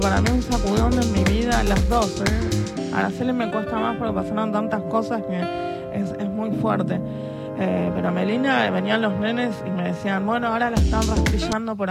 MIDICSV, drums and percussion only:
0, 0, Header, 1, 2, 480
1, 0, Start_track
1, 0, Tempo, 500000
1, 737, Time_signature, 4, 2, 24, 8
1, 11068, End_track
2, 0, Start_track
2, 0, Title_t, "Drums"
2, 18, Note_on_c, 9, 46, 99
2, 20, Note_on_c, 9, 82, 81
2, 21, Note_on_c, 9, 60, 52
2, 24, Note_off_c, 9, 82, 0
2, 24, Note_on_c, 9, 82, 62
2, 114, Note_off_c, 9, 46, 0
2, 117, Note_off_c, 9, 60, 0
2, 120, Note_off_c, 9, 82, 0
2, 155, Note_on_c, 9, 64, 77
2, 161, Note_on_c, 9, 42, 53
2, 163, Note_on_c, 9, 82, 35
2, 251, Note_off_c, 9, 64, 0
2, 253, Note_on_c, 9, 26, 117
2, 254, Note_on_c, 9, 38, 118
2, 257, Note_off_c, 9, 42, 0
2, 258, Note_on_c, 9, 42, 70
2, 259, Note_off_c, 9, 82, 0
2, 259, Note_on_c, 9, 36, 107
2, 259, Note_on_c, 9, 60, 77
2, 260, Note_on_c, 9, 82, 85
2, 261, Note_off_c, 9, 82, 0
2, 261, Note_on_c, 9, 82, 48
2, 349, Note_off_c, 9, 26, 0
2, 350, Note_off_c, 9, 38, 0
2, 354, Note_off_c, 9, 42, 0
2, 355, Note_off_c, 9, 36, 0
2, 355, Note_off_c, 9, 60, 0
2, 357, Note_off_c, 9, 82, 0
2, 400, Note_on_c, 9, 42, 36
2, 402, Note_on_c, 9, 82, 23
2, 405, Note_on_c, 9, 63, 61
2, 494, Note_on_c, 9, 38, 50
2, 496, Note_off_c, 9, 42, 0
2, 496, Note_off_c, 9, 82, 0
2, 496, Note_on_c, 9, 82, 71
2, 498, Note_on_c, 9, 46, 99
2, 500, Note_off_c, 9, 82, 0
2, 500, Note_on_c, 9, 82, 82
2, 501, Note_off_c, 9, 63, 0
2, 590, Note_off_c, 9, 38, 0
2, 594, Note_off_c, 9, 46, 0
2, 596, Note_off_c, 9, 82, 0
2, 635, Note_on_c, 9, 60, 53
2, 640, Note_on_c, 9, 42, 54
2, 641, Note_on_c, 9, 38, 37
2, 642, Note_on_c, 9, 82, 37
2, 731, Note_off_c, 9, 60, 0
2, 736, Note_off_c, 9, 42, 0
2, 737, Note_off_c, 9, 38, 0
2, 737, Note_off_c, 9, 82, 0
2, 737, Note_on_c, 9, 82, 76
2, 738, Note_on_c, 9, 42, 66
2, 739, Note_on_c, 9, 36, 111
2, 740, Note_off_c, 9, 82, 0
2, 740, Note_on_c, 9, 82, 44
2, 834, Note_off_c, 9, 42, 0
2, 835, Note_off_c, 9, 36, 0
2, 836, Note_off_c, 9, 82, 0
2, 870, Note_on_c, 9, 64, 85
2, 873, Note_on_c, 9, 60, 75
2, 880, Note_on_c, 9, 42, 39
2, 881, Note_on_c, 9, 38, 52
2, 882, Note_on_c, 9, 82, 22
2, 884, Note_on_c, 9, 63, 62
2, 966, Note_off_c, 9, 64, 0
2, 969, Note_off_c, 9, 60, 0
2, 976, Note_off_c, 9, 42, 0
2, 977, Note_off_c, 9, 38, 0
2, 977, Note_on_c, 9, 46, 96
2, 978, Note_off_c, 9, 82, 0
2, 978, Note_on_c, 9, 82, 71
2, 980, Note_off_c, 9, 63, 0
2, 980, Note_off_c, 9, 82, 0
2, 980, Note_on_c, 9, 82, 80
2, 1073, Note_off_c, 9, 46, 0
2, 1076, Note_off_c, 9, 82, 0
2, 1117, Note_on_c, 9, 38, 47
2, 1119, Note_on_c, 9, 42, 55
2, 1121, Note_on_c, 9, 82, 36
2, 1212, Note_on_c, 9, 26, 116
2, 1213, Note_off_c, 9, 38, 0
2, 1215, Note_off_c, 9, 42, 0
2, 1216, Note_off_c, 9, 82, 0
2, 1216, Note_on_c, 9, 82, 92
2, 1218, Note_on_c, 9, 38, 121
2, 1218, Note_on_c, 9, 42, 66
2, 1219, Note_on_c, 9, 36, 112
2, 1220, Note_off_c, 9, 82, 0
2, 1220, Note_on_c, 9, 60, 49
2, 1220, Note_on_c, 9, 82, 43
2, 1308, Note_off_c, 9, 26, 0
2, 1314, Note_off_c, 9, 38, 0
2, 1314, Note_off_c, 9, 42, 0
2, 1315, Note_off_c, 9, 36, 0
2, 1316, Note_off_c, 9, 60, 0
2, 1316, Note_off_c, 9, 82, 0
2, 1359, Note_on_c, 9, 42, 40
2, 1361, Note_on_c, 9, 82, 24
2, 1455, Note_off_c, 9, 42, 0
2, 1457, Note_off_c, 9, 82, 0
2, 1457, Note_on_c, 9, 46, 109
2, 1459, Note_on_c, 9, 38, 96
2, 1459, Note_on_c, 9, 82, 85
2, 1462, Note_off_c, 9, 82, 0
2, 1462, Note_on_c, 9, 82, 77
2, 1468, Note_on_c, 9, 60, 82
2, 1553, Note_off_c, 9, 46, 0
2, 1555, Note_off_c, 9, 38, 0
2, 1558, Note_off_c, 9, 82, 0
2, 1564, Note_off_c, 9, 60, 0
2, 1597, Note_on_c, 9, 82, 74
2, 1599, Note_on_c, 9, 42, 55
2, 1601, Note_off_c, 9, 82, 0
2, 1601, Note_on_c, 9, 82, 34
2, 1602, Note_on_c, 9, 38, 96
2, 1692, Note_on_c, 9, 26, 61
2, 1695, Note_off_c, 9, 42, 0
2, 1697, Note_off_c, 9, 82, 0
2, 1698, Note_off_c, 9, 38, 0
2, 1698, Note_on_c, 9, 42, 64
2, 1698, Note_on_c, 9, 82, 82
2, 1699, Note_on_c, 9, 36, 118
2, 1699, Note_on_c, 9, 38, 91
2, 1700, Note_off_c, 9, 82, 0
2, 1700, Note_on_c, 9, 82, 43
2, 1788, Note_off_c, 9, 26, 0
2, 1794, Note_off_c, 9, 42, 0
2, 1795, Note_off_c, 9, 36, 0
2, 1795, Note_off_c, 9, 38, 0
2, 1796, Note_off_c, 9, 82, 0
2, 1829, Note_on_c, 9, 82, 81
2, 1841, Note_off_c, 9, 82, 0
2, 1841, Note_on_c, 9, 82, 25
2, 1842, Note_on_c, 9, 38, 101
2, 1847, Note_on_c, 9, 60, 60
2, 1937, Note_off_c, 9, 82, 0
2, 1937, Note_on_c, 9, 46, 99
2, 1938, Note_off_c, 9, 38, 0
2, 1939, Note_on_c, 9, 82, 75
2, 1941, Note_off_c, 9, 82, 0
2, 1941, Note_on_c, 9, 82, 63
2, 1943, Note_off_c, 9, 60, 0
2, 2033, Note_off_c, 9, 46, 0
2, 2037, Note_off_c, 9, 82, 0
2, 2076, Note_on_c, 9, 64, 84
2, 2079, Note_on_c, 9, 42, 54
2, 2081, Note_on_c, 9, 82, 35
2, 2083, Note_on_c, 9, 60, 78
2, 2172, Note_off_c, 9, 64, 0
2, 2172, Note_on_c, 9, 26, 126
2, 2175, Note_off_c, 9, 42, 0
2, 2177, Note_off_c, 9, 82, 0
2, 2177, Note_on_c, 9, 42, 71
2, 2179, Note_off_c, 9, 60, 0
2, 2179, Note_on_c, 9, 36, 110
2, 2179, Note_on_c, 9, 82, 47
2, 2180, Note_on_c, 9, 38, 99
2, 2182, Note_off_c, 9, 82, 0
2, 2182, Note_on_c, 9, 82, 84
2, 2268, Note_off_c, 9, 26, 0
2, 2273, Note_off_c, 9, 42, 0
2, 2275, Note_off_c, 9, 36, 0
2, 2276, Note_off_c, 9, 38, 0
2, 2278, Note_off_c, 9, 82, 0
2, 2319, Note_on_c, 9, 42, 39
2, 2321, Note_on_c, 9, 82, 23
2, 2323, Note_on_c, 9, 63, 61
2, 2414, Note_off_c, 9, 82, 0
2, 2414, Note_on_c, 9, 82, 76
2, 2415, Note_off_c, 9, 42, 0
2, 2417, Note_on_c, 9, 46, 99
2, 2419, Note_off_c, 9, 63, 0
2, 2419, Note_off_c, 9, 82, 0
2, 2419, Note_on_c, 9, 82, 77
2, 2424, Note_on_c, 9, 60, 57
2, 2513, Note_off_c, 9, 46, 0
2, 2515, Note_off_c, 9, 82, 0
2, 2520, Note_off_c, 9, 60, 0
2, 2559, Note_on_c, 9, 42, 55
2, 2561, Note_on_c, 9, 82, 35
2, 2655, Note_off_c, 9, 42, 0
2, 2657, Note_off_c, 9, 82, 0
2, 2657, Note_on_c, 9, 49, 76
2, 2753, Note_off_c, 9, 49, 0
2, 4341, Note_on_c, 9, 38, 45
2, 4437, Note_off_c, 9, 38, 0
2, 4480, Note_on_c, 9, 38, 35
2, 4576, Note_off_c, 9, 38, 0
2, 4727, Note_on_c, 9, 38, 48
2, 4823, Note_off_c, 9, 38, 0
2, 4963, Note_on_c, 9, 38, 50
2, 5059, Note_off_c, 9, 38, 0
2, 6014, Note_on_c, 9, 82, 83
2, 6110, Note_off_c, 9, 82, 0
2, 6403, Note_on_c, 9, 38, 39
2, 6496, Note_on_c, 9, 82, 87
2, 6499, Note_off_c, 9, 38, 0
2, 6592, Note_off_c, 9, 82, 0
2, 6742, Note_on_c, 9, 82, 65
2, 6838, Note_off_c, 9, 82, 0
2, 6975, Note_on_c, 9, 82, 80
2, 7071, Note_off_c, 9, 82, 0
2, 7222, Note_on_c, 9, 82, 67
2, 7318, Note_off_c, 9, 82, 0
2, 7452, Note_on_c, 9, 82, 70
2, 7548, Note_off_c, 9, 82, 0
2, 8173, Note_on_c, 9, 38, 46
2, 8269, Note_off_c, 9, 38, 0
2, 8311, Note_on_c, 9, 38, 42
2, 8407, Note_off_c, 9, 38, 0
2, 8413, Note_on_c, 9, 82, 76
2, 8509, Note_off_c, 9, 82, 0
2, 8556, Note_on_c, 9, 38, 47
2, 8652, Note_off_c, 9, 38, 0
2, 8801, Note_on_c, 9, 38, 45
2, 8897, Note_off_c, 9, 38, 0
2, 8901, Note_on_c, 9, 82, 81
2, 8997, Note_off_c, 9, 82, 0
2, 9134, Note_on_c, 9, 82, 61
2, 9230, Note_off_c, 9, 82, 0
2, 9376, Note_on_c, 9, 82, 81
2, 9472, Note_off_c, 9, 82, 0
2, 9611, Note_on_c, 9, 82, 67
2, 9707, Note_off_c, 9, 82, 0
2, 9859, Note_on_c, 9, 82, 76
2, 9955, Note_off_c, 9, 82, 0
2, 10098, Note_on_c, 9, 82, 66
2, 10194, Note_off_c, 9, 82, 0
2, 10242, Note_on_c, 9, 38, 42
2, 10337, Note_on_c, 9, 42, 65
2, 10337, Note_on_c, 9, 49, 100
2, 10338, Note_off_c, 9, 38, 0
2, 10338, Note_on_c, 9, 36, 123
2, 10339, Note_on_c, 9, 82, 86
2, 10340, Note_off_c, 9, 82, 0
2, 10340, Note_on_c, 9, 82, 44
2, 10433, Note_off_c, 9, 42, 0
2, 10433, Note_off_c, 9, 49, 0
2, 10434, Note_off_c, 9, 36, 0
2, 10436, Note_off_c, 9, 82, 0
2, 10475, Note_on_c, 9, 64, 82
2, 10478, Note_on_c, 9, 63, 69
2, 10482, Note_on_c, 9, 82, 22
2, 10483, Note_on_c, 9, 60, 56
2, 10571, Note_off_c, 9, 64, 0
2, 10574, Note_off_c, 9, 63, 0
2, 10577, Note_off_c, 9, 82, 0
2, 10577, Note_on_c, 9, 82, 68
2, 10578, Note_on_c, 9, 46, 105
2, 10579, Note_off_c, 9, 60, 0
2, 10580, Note_off_c, 9, 82, 0
2, 10580, Note_on_c, 9, 82, 74
2, 10674, Note_off_c, 9, 46, 0
2, 10676, Note_off_c, 9, 82, 0
2, 10719, Note_on_c, 9, 42, 54
2, 10721, Note_on_c, 9, 82, 34
2, 10812, Note_on_c, 9, 26, 124
2, 10814, Note_on_c, 9, 60, 85
2, 10815, Note_off_c, 9, 42, 0
2, 10816, Note_on_c, 9, 38, 113
2, 10817, Note_off_c, 9, 82, 0
2, 10817, Note_on_c, 9, 42, 73
2, 10818, Note_on_c, 9, 36, 119
2, 10818, Note_on_c, 9, 82, 89
2, 10819, Note_off_c, 9, 82, 0
2, 10819, Note_on_c, 9, 82, 43
2, 10908, Note_off_c, 9, 26, 0
2, 10910, Note_off_c, 9, 60, 0
2, 10912, Note_off_c, 9, 38, 0
2, 10913, Note_off_c, 9, 42, 0
2, 10914, Note_off_c, 9, 36, 0
2, 10915, Note_off_c, 9, 82, 0
2, 10961, Note_on_c, 9, 82, 23
2, 11057, Note_off_c, 9, 82, 0
2, 11068, End_track
0, 0, End_of_file